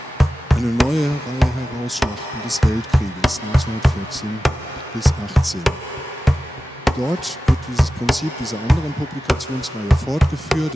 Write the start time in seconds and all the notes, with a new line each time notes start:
0.20 cajon bass
0.51 cajon bass
0.80 cajon slap
1.11 cajon slap
1.42 cajon bass
1.72 cajon slap
2.02 cajon slap
2.33 cajon slap
2.63 cajon bass
2.94 cajon bass
3.24 cajon slap
3.54 cajon bass
3.85 cajon bass
4.15 cajon slap
4.45 cajon slap
4.76 cajon slap
5.06 cajon bass
5.36 cajon bass
5.66 cajon slap
5.97 cajon slap
6.27 cajon bass
6.58 cajon slap
6.87 cajon slap
7.18 cajon slap
7.48 cajon bass
7.79 cajon bass
8.09 cajon slap
8.40 cajon slap
8.70 cajon bass
9.00 cajon slap
9.30 cajon slap
9.61 cajon slap
9.91 cajon bass
10.21 cajon bass
10.51 cajon slap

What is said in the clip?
eine neue Reihe heraus, Schlachten des Weltkrieges 1914 bis 18. Dort wird dieses Prinzip dieser anderen Publikationsreihe fortgeführt.